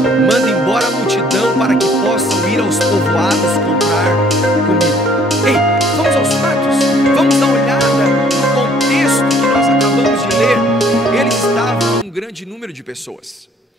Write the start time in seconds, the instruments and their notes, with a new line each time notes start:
Already playing: analog synth pad C3 C4 D#4 A#4, grand piano D#5
0.04 analog synth pad F4, synth arpeggio sound A#4, grand piano C5
0.18 synth arpeggio sound C4
0.31 synth arpeggio sound C4, open hi-hat
0.43 synth arpeggio sound A#4
0.56 synth arpeggio sound C4
0.68 synth arpeggio sound C4
0.81 synth arpeggio sound A#4, open hi-hat
0.93 synth arpeggio sound C4
1.06 synth arpeggio sound G4
1.18 synth arpeggio sound C4
1.31 synth arpeggio sound C4, open hi-hat
1.43 synth arpeggio sound A#4
1.56 synth arpeggio sound C4
1.68 synth arpeggio sound C4
1.81 synth arpeggio sound G4, open hi-hat
1.93 synth arpeggio sound C4
2.06 analog synth pad G#2 G#3, synth arpeggio sound C5
2.18 synth arpeggio sound D#4
2.31 synth arpeggio sound D#4, open hi-hat
2.43 synth arpeggio sound C5
2.56 synth arpeggio sound D#4
2.68 synth arpeggio sound D#4
2.81 synth arpeggio sound C5, open hi-hat
2.93 synth arpeggio sound D#4
3.06 synth arpeggio sound A#4
3.18 synth arpeggio sound D#4
3.31 synth arpeggio sound D#4, open hi-hat
3.43 synth arpeggio sound C5
3.56 synth arpeggio sound D#4
3.68 synth arpeggio sound D#4
3.81 synth arpeggio sound G#4, open hi-hat
3.93 synth arpeggio sound D#4
4.06 synth arpeggio sound C5
4.18 synth arpeggio sound D#4
4.31 synth arpeggio sound D#4, open hi-hat
4.43 synth arpeggio sound C5
4.56 synth arpeggio sound D#4
4.68 synth arpeggio sound D#4
4.81 synth arpeggio sound C5, open hi-hat
4.93 synth arpeggio sound D#4
5.06 synth arpeggio sound A#4
5.18 synth arpeggio sound D#4
5.31 synth arpeggio sound D#4, open hi-hat
5.43 synth arpeggio sound G#4
5.54 synth arpeggio sound D#4, grand piano F5
5.68 synth arpeggio sound D#4
5.81 synth arpeggio sound F4, open hi-hat
5.93 synth arpeggio sound D#4
6.04 analog synth pad C#3 D#4 F4 C#5, synth arpeggio sound C#5, grand piano D#5
6.18 synth arpeggio sound C#4
6.31 synth arpeggio sound C#4, open hi-hat
6.43 synth arpeggio sound C#5
6.56 synth arpeggio sound C#4
6.68 synth arpeggio sound C#4
6.81 synth arpeggio sound C#5, open hi-hat
6.93 synth arpeggio sound C#4
7.04 synth arpeggio sound C5, grand piano C#5
7.18 synth arpeggio sound C#4
7.31 synth arpeggio sound C#4, open hi-hat
7.43 synth arpeggio sound C#5
7.56 synth arpeggio sound C#4
7.68 synth arpeggio sound C#4
7.79 synth arpeggio sound A#4, grand piano C#5, open hi-hat
7.93 synth arpeggio sound C#4
8.06 synth arpeggio sound C5
8.18 synth arpeggio sound C#4
8.31 synth arpeggio sound C#4, open hi-hat
8.43 synth arpeggio sound C5
8.56 synth arpeggio sound C#4
8.68 synth arpeggio sound C#4
8.81 synth arpeggio sound C5, open hi-hat
8.93 synth arpeggio sound C#4
9.06 synth arpeggio sound A#4
9.18 synth arpeggio sound C#4
9.31 synth arpeggio sound C#4, open hi-hat
9.43 synth arpeggio sound C5
9.54 synth arpeggio sound C#4, grand piano F5
9.68 synth arpeggio sound C#4
9.81 synth arpeggio sound G#4, open hi-hat
9.93 synth arpeggio sound C#4
10.04 analog synth pad A#2 A#3 D#4 G#4, synth arpeggio sound G#4, grand piano D#5
10.18 synth arpeggio sound A#3
10.29 synth arpeggio sound A#3, grand piano C#5, open hi-hat
10.43 synth arpeggio sound G#4
10.56 synth arpeggio sound A#3
10.68 synth arpeggio sound A#3
10.81 synth arpeggio sound G#4, open hi-hat
10.93 synth arpeggio sound A#3
11.04 synth arpeggio sound G4, grand piano D#5
11.18 synth arpeggio sound A#3
11.31 synth arpeggio sound A#3, open hi-hat
11.43 synth arpeggio sound G#4
11.56 synth arpeggio sound A#3
11.68 synth arpeggio sound A#3
11.81 synth arpeggio sound F4, open hi-hat
11.93 synth arpeggio sound A#3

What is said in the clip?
Manda embora a multidão para que possam ir aos povoados comprar comida. Ei, vamos aos fatos, vamos dar uma olhada no contexto que nós acabamos de ler. Eles estavam em um grande número de pessoas.